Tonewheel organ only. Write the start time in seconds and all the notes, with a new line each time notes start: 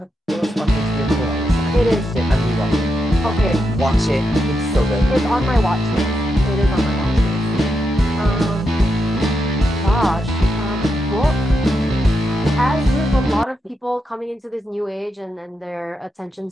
0.67 E4 A4 C#5
1.08 D4 A4 D5
1.47 E4 A4 C#5
1.77 E4 A4 C#5
2.28 E4 A4 C#5
2.72 D4 A4 D5
3.11 E4 A4 C#5
3.37 E4 A4 E5
3.91 E4 A4 C#5
4.32 D4 A4 D5
4.75 C4 G4 C5
5.01 C4 G4 C5
5.15 E4 A4 C#5
5.58 E4 A4 E5
5.96 D4 A4 D5
6.35 C4 G4 C5
6.60 C4 G4 C5
6.76 E4 A4 C#5
7.16 E4 A4 C#5
7.59 D4 A4 D5
8.01 E4 A4 C#5
8.26 E4 A4 C#5
8.81 E4 A4 C#5
9.22 D4 A4 D5
9.51 B5
9.58 E4 A4 F#5 A5
9.64 C#5
9.86 E4 A4 C#5 E5
10.04 E5
10.41 E4 A4 C#5
10.81 D4 A4 D5
11.23 C4 G4 C5
11.51 C4 G4 C5
11.64 E4 A4 C#5
12.06 E4 A4 C#5
12.48 D4 A4 D5
12.88 C4 G4 C5
13.12 C4 G4 C5
13.28 E4 A4 C#5